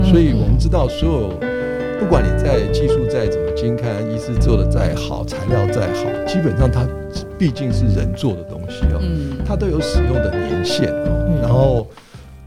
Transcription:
0.00 0.44 A1 loud
0.00 0.45 D2 medium
0.00 1.06 D3 soft
0.00 0.87 D4 soft
0.00 0.68 A4 medium
0.47 0.82 A1 medium
0.47 1.01 D2 medium
0.87 1.43 D4 soft
1.02 1.37 D2 medium
1.02 1.57 D2 medium
1.41 2.13 B3 medium
1.41 1.79 D4 soft
1.60 2.12 D2 medium
1.60 1.99 D3 soft
1.80 2.53 D4 medium
1.98 5.50 D3 soft
1.98 2.71 E4 medium
2.12 2.65 A1 medium
2.12 2.67 D2 medium
2.12 2.51 F#4 medium
2.53 2.88 A4 medium
2.69 3.04 A1 medium
2.69 3.23 D2 medium
2.89 5.12 A4 loud
3.08 3.26 D4 soft
3.25 3.78 D2 medium
3.25 3.60 D2 medium
3.25 3.84 D4 soft
3.83 4.35 D2 medium
3.83 4.22 D4 soft
4.22 5.31 D4 soft
4.36 4.89 A1 loud
4.36 4.91 D2 medium
4.92 5.27 A1 medium
4.92 5.46 D2 medium
5.32 5.50 C4 medium
5.48 5.83 G1 medium
5.48 6.01 G2 medium
5.48 5.68 F4 medium
5.68 6.43 D4 medium
5.87 6.05 F4 medium
6.06 6.58 G2 medium
6.06 6.25 G4 medium
6.26 8.48 G4 medium
6.43 7.54 G3 soft
6.60 7.12 D2 loud
6.60 7.13 G2 medium
7.15 7.50 D2 medium
7.15 7.68 G2 medium
7.56 9.77 G3 soft
7.70 8.05 G1 medium
7.70 8.25 G2 medium
8.29 8.80 G2 medium
8.68 9.95 B3 soft
8.83 9.35 D2 loud
8.83 9.36 G2 medium
9.39 9.74 C2 medium
9.39 9.91 G2 medium
9.79 9.97 D4 medium
9.79 9.94 B4 soft
9.94 10.29 D2 loud
9.94 10.47 D2 medium
9.94 10.14 F4 medium
10.15 10.32 D4 medium
10.32 11.79 D3 soft
10.32 10.49 F4 medium
10.50 11.03 D2 medium
10.50 10.69 F4 medium
10.69 11.79 D4 medium
11.06 11.58 A1 loud
11.06 11.59 D2 medium
11.61 11.79 A1 medium
11.61 11.79 D2 medium

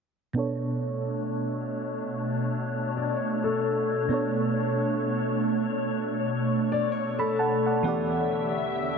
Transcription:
0.33 4.05 B2 medium
0.33 7.81 B2 medium
0.33 7.81 A3 medium
0.33 4.06 B3 medium
0.33 4.07 D4 medium
0.33 7.82 D4 medium
0.33 7.81 C#5 medium
0.38 4.07 A4 medium
0.38 4.08 C#5 medium
2.97 3.16 D5 medium
3.16 3.42 C#5 medium
3.44 4.80 A4 medium
4.09 7.80 B2 medium
4.09 7.81 B3 medium
4.09 7.82 D4 medium
4.13 7.82 A4 medium
4.13 6.42 C#5 medium
6.72 6.92 D5 medium
6.92 7.17 C#5 medium
7.19 8.55 A4 medium
7.19 7.38 B5 medium
7.39 7.65 F#5 medium
7.39 7.65 A5 medium
7.66 7.87 D5 soft
7.66 7.84 F#5 medium
7.83 8.97 E2 medium
7.83 8.97 D3 medium
7.83 8.97 E3 medium
7.83 8.97 B3 medium
7.83 8.97 G4 medium
7.83 8.97 E5 medium
7.83 8.97 F#5 medium
7.87 8.97 G4 medium
7.87 8.97 D5 medium

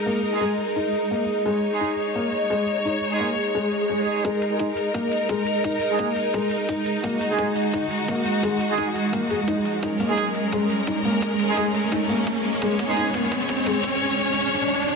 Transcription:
0.00 4.21 G#3 medium
0.00 4.21 D#4 medium
0.00 14.01 G#4 medium
0.00 1.45 A#4 medium
0.00 14.01 D#5 medium
0.06 0.16 A#3 medium
0.32 0.48 G#3 medium
0.32 0.48 D#4 medium
0.32 0.48 G#4 loud
0.41 0.51 G#3 loud
0.76 0.86 D#4 medium
1.11 1.21 A#3 medium
1.46 1.56 G#3 loud
1.46 4.24 C#5 medium
1.72 1.88 G#3 medium
1.72 1.88 D#4 medium
1.72 1.88 G#4 loud
1.80 1.91 D#4 medium
2.15 2.26 A#3 medium
2.50 2.61 G#3 medium
2.85 2.95 D#4 medium
3.11 3.27 G#3 medium
3.11 3.27 D#4 medium
3.11 3.27 G#4 loud
3.20 3.30 A#3 medium
3.55 3.65 G#3 loud
3.55 swell medium
3.90 4.00 G#3 medium
3.98 4.24 G#3 medium
3.98 4.24 D#4 medium
3.98 4.24 G#4 medium
4.25 4.35 G#3 loud
4.25 14.96 G#3 medium
4.25 9.79 D#4 medium
4.25 7.03 A#4 medium
4.25 kick loud
4.25 closed hi-hat medium
4.25 riser medium
4.42 closed hi-hat loud
4.51 4.67 G#3 medium
4.51 4.67 D#4 medium
4.51 4.67 G#4 loud
4.59 4.70 D#4 medium
4.59 kick loud
4.59 closed hi-hat medium
4.77 closed hi-hat medium
4.94 5.05 A#3 medium
4.94 kick medium
4.94 closed hi-hat medium
5.12 closed hi-hat medium
5.29 5.40 G#3 medium
5.29 kick loud
5.29 closed hi-hat medium
5.47 closed hi-hat medium
5.64 5.75 D#4 medium
5.64 kick loud
5.64 closed hi-hat medium
5.82 closed hi-hat loud
5.90 6.07 G#3 loud
5.90 6.07 D#4 medium
5.90 6.07 G#4 loud
5.99 6.09 A#3 medium
5.99 kick loud
5.99 closed hi-hat medium
6.16 closed hi-hat medium
6.34 6.44 G#3 loud
6.34 kick medium
6.34 closed hi-hat medium
6.51 closed hi-hat medium
6.69 6.79 D#4 medium
6.69 kick loud
6.69 closed hi-hat medium
6.86 closed hi-hat medium
7.04 7.14 A#3 medium
7.04 9.82 F#4 medium
7.04 kick loud
7.04 closed hi-hat medium
7.21 closed hi-hat medium
7.30 7.46 G#3 loud
7.30 7.46 D#4 medium
7.30 7.46 G#4 loud
7.39 7.49 G#3 loud
7.39 kick loud
7.39 closed hi-hat medium
7.56 closed hi-hat medium
7.73 7.84 D#4 medium
7.73 kick medium
7.73 closed hi-hat medium
7.91 closed hi-hat medium
8.08 8.19 A#3 medium
8.08 kick loud
8.08 closed hi-hat medium
8.26 closed hi-hat medium
8.43 8.54 G#3 loud
8.43 kick medium
8.43 closed hi-hat medium
8.61 closed hi-hat medium
8.69 8.86 G#3 loud
8.69 8.86 D#4 medium
8.69 8.86 G#4 loud
8.78 8.89 D#4 medium
8.78 kick loud
8.78 closed hi-hat medium
8.96 closed hi-hat medium
9.13 9.23 A#3 medium
9.13 kick loud
9.13 closed hi-hat medium
9.30 9.37 G#4 medium
9.30 closed hi-hat medium
9.48 9.54 D#4 loud
9.48 kick medium
9.48 closed hi-hat medium
9.65 closed hi-hat medium
9.83 14.96 C#4 medium
9.83 9.93 D#4 medium
9.83 12.61 A#4 medium
9.83 kick loud
9.83 closed hi-hat medium
10.00 10.11 A#3 medium
10.00 closed hi-hat medium
10.09 10.25 G#3 medium
10.09 10.25 D#4 medium
10.09 10.25 G#4 loud
10.18 kick loud
10.18 closed hi-hat medium
10.35 closed hi-hat medium
10.52 10.63 G#3 loud
10.52 kick loud
10.52 closed hi-hat medium
10.70 closed hi-hat medium
10.87 10.98 D#4 medium
10.87 kick loud
10.87 closed hi-hat medium
11.05 11.15 A#3 medium
11.05 closed hi-hat medium
11.22 kick loud
11.22 closed hi-hat medium
11.40 closed hi-hat medium
11.48 11.65 G#3 loud
11.48 11.65 D#4 medium
11.48 11.65 G#4 loud
11.57 11.68 G#3 loud
11.57 kick loud
11.57 closed hi-hat medium
11.75 closed hi-hat medium
11.92 12.02 D#4 medium
11.92 kick loud
11.92 closed hi-hat medium
12.09 12.20 A#3 medium
12.09 closed hi-hat medium
12.27 kick loud
12.27 closed hi-hat medium
12.44 closed hi-hat medium
12.62 12.72 G#3 loud
12.62 14.96 C#5 medium
12.62 kick loud
12.62 closed hi-hat medium
12.79 kick loud
12.79 closed hi-hat loud
12.88 13.04 G#3 medium
12.88 13.04 D#4 medium
12.88 13.04 G#4 loud
12.97 13.07 D#4 medium
12.97 kick loud
12.97 closed hi-hat medium
13.14 13.25 A#3 medium
13.14 kick loud
13.14 closed hi-hat medium
13.32 kick loud
13.32 closed hi-hat medium
13.49 kick loud
13.49 closed hi-hat medium
13.66 13.77 G#3 loud
13.66 kick loud
13.66 closed hi-hat medium
13.84 kick loud
13.84 closed hi-hat loud

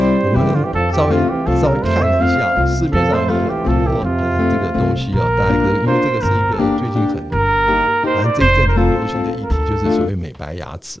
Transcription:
0.00 0.11 C2 medium
0.00 0.16 G3 medium
0.00 0.38 G3 medium
0.00 0.16 C4 medium
0.00 0.16 E4 medium
0.00 0.37 C5 medium
0.35 0.60 G2 medium
0.35 0.58 E3 medium
0.35 0.53 G3 medium
0.35 0.53 C4 soft
0.35 0.53 E4 medium
0.35 0.56 G4 medium
0.55 0.66 D3 medium
0.55 0.65 F4 medium
0.64 0.73 E3 medium
0.64 0.73 G4 medium
0.73 1.21 F2 medium
0.73 0.91 F3 medium
0.73 0.92 A4 medium
0.93 1.13 E3 medium
0.93 1.13 G4 medium
1.10 1.31 C3 medium
1.10 1.27 A3 medium
1.10 1.28 C4 medium
1.10 1.27 F4 medium
1.10 1.31 F4 medium
1.29 1.50 E3 medium
1.29 1.48 G4 medium
1.46 1.70 C2 medium
1.46 1.68 F3 medium
1.46 1.64 A3 medium
1.46 1.64 C4 soft
1.46 1.64 F4 medium
1.46 1.66 A4 medium
1.65 1.85 G3 medium
1.65 1.85 A#4 medium
1.83 2.31 F2 medium
1.83 2.04 A3 medium
1.83 2.04 C5 medium
2.02 2.20 C4 medium
2.02 2.23 E5 medium
2.20 2.37 A3 medium
2.20 2.67 C4 medium
2.20 2.37 C4 medium
2.20 2.37 F4 medium
2.20 2.67 F5 medium
2.56 2.80 C2 medium
2.56 2.73 A3 soft
2.56 2.73 C4 medium
2.56 2.74 F4 medium
2.93 3.40 F2 loud
2.93 3.14 F3 medium
2.93 3.15 A4 loud
3.12 3.32 A3 medium
3.12 3.31 C5 medium
3.30 3.50 C3 medium
3.30 3.47 A3 medium
3.30 3.47 C4 medium
3.30 3.51 F4 medium
3.30 3.47 F4 medium
3.49 3.68 E3 medium
3.49 3.69 G4 medium
3.65 3.90 C2 medium
3.65 3.88 F3 medium
3.65 3.82 A3 soft
3.65 3.83 C4 soft
3.65 3.83 F4 medium
3.65 3.88 A4 medium
3.86 4.03 E3 medium
3.86 4.03 G4 medium
4.02 4.50 F2 medium
4.02 4.91 C3 medium
4.02 4.92 F4 medium
4.39 4.56 A3 medium
4.39 4.56 C4 medium
4.39 4.56 F4 medium
4.74 4.99 C2 medium
4.74 4.92 A3 medium
4.74 4.92 C4 medium
4.74 4.93 F4 medium
5.12 5.60 A#1 medium
5.12 5.82 A#4 medium
5.49 5.66 A#3 medium
5.49 5.66 D4 medium
5.49 5.67 F4 medium
5.87 6.03 A#3 medium
5.87 6.03 D4 medium
5.87 6.04 F4 medium
5.87 6.23 C5 medium
6.22 6.70 G1 medium
6.22 6.54 A#4 loud
6.53 6.61 A4 medium
6.59 6.76 A#3 medium
6.59 6.76 D4 medium
6.59 7.14 G4 medium
6.59 6.76 G4 medium
6.95 7.12 A#3 medium
6.95 7.12 D4 medium
6.95 7.12 G4 medium
7.32 7.79 G1 medium
7.32 8.01 A#4 loud
7.68 7.85 A#3 medium
7.68 7.85 D#4 medium
7.68 7.85 G4 medium
8.03 8.20 A#3 soft
8.03 8.21 D#4 medium
8.03 8.21 G4 medium
8.03 8.22 C5 loud
8.24 8.40 D5 medium
8.40 8.88 F1 medium
8.40 8.66 C5 loud
8.68 8.78 A#4 medium
8.76 8.93 A3 medium
8.76 8.94 C4 medium
8.76 8.94 F4 medium
8.76 9.32 A4 medium
9.14 9.31 A3 medium
9.14 9.31 C4 medium
9.14 9.31 F4 medium
9.43 9.53 A#4 medium
9.50 9.97 D2 medium
9.50 9.97 A4 medium
9.86 10.03 A3 medium
9.86 10.03 D4 medium
9.86 10.04 F4 medium

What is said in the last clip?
我们稍微稍微看了一下哦，市面上有很多的这个东西哦，大家都因为这个是一个最近很。反正这一阵子很流行的议题就是所谓美白牙齿。